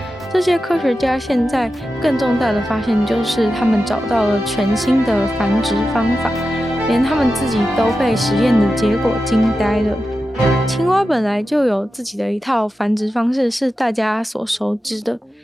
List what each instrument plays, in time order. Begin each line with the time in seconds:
Already playing: timpani G2, bassoon C4, violin section A4, oboe E5
0.19 double bass section G1, cello section G2, bassoon C4, viola section C4 G4, clarinet G4, violin section G4 E5, oboe E5, flute G5
0.47 double bass section G1, cello section G2, viola section C4 G4, violin section E5
0.73 double bass section G1, cello section G2, bassoon B3, french horn section B3 G4, viola section B3 G4, violin section D5, oboe G5
0.99 double bass section G1, cello section G2, viola section B3 G4, violin section D5
1.26 double bass section G1, cello section G2, bassoon B3, viola section B3 G4, violin section D4 D5, clarinet D4, flute D5, oboe G5
1.52 double bass section G1, cello section G2, viola section B3 G4, violin section D5
1.80 double bass section C2, timpani C3, cello section C3, french horn section C4 G4, bassoon C4, viola section C4 G4, clarinet E4, violin section E4 E5, flute E5, oboe G5
2.33 double bass section E2, cello section E3
2.60 violin section A4, clarinet A4, flute A5
2.86 double bass section D2, cello section D3, bassoon B3, viola section B3 F4, french horn section B3 F4, violin section G4 D5, clarinet G4, oboe F5, flute G5
3.38 viola section B3 F4, violin section F4 D5, clarinet F4, flute F5
3.90 double bass section C2, cello section C3, bassoon C4, viola section C4 E4, french horn section E4, clarinet G4, violin section G4 G5, oboe E5, flute G5
4.70 clarinet F4, violin section F4, flute F5
4.95 viola section C4 E4, clarinet E4, violin section E4 G5, flute E5
5.48 clarinet D4, violin section D4, flute D5
6.00 double bass section E1, cello section E2, viola section C4 E4, clarinet E4, violin section E4 G5, flute E5
6.78 clarinet A4, violin section A4, flute A5
7.03 double bass section F1, cello section F2, french horn section A3, bassoon A3, viola section C4 E4, violin section G4 A5, clarinet G4, flute G5
7.56 double bass section G1, cello section G2, french horn section B3 D4, viola section B3 D4, bassoon B3, violin section F4 G5, clarinet F4, oboe D5, flute F5
7.83 violin section E4, clarinet E4, flute E5
7.97 violin section D4, clarinet D4, flute D5
8.11 double bass section C2, timpani C3, cello section C3, french horn section C4 E4, bassoon C4, viola section C4 E4, violin section D4 G5, clarinet D4, flute D5, oboe E5
8.68 violin section C4 G5, clarinet C4, viola section C4 E4, french horn section E4, flute C5
9.53 french horn section A4
9.82 french horn section G4
10.38 double bass section C2, timpani C3, cello section C3, bassoon C4, violin section C4 G5, viola section C4 E4, french horn section C4 E4, clarinet C5, oboe E5, flute C6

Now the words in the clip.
这些科学家现在更重大的发现就是，他们找到了全新的繁殖方法，连他们自己都被实验的结果惊呆了。青蛙本来就有自己的一套繁殖方式，是大家所熟知的。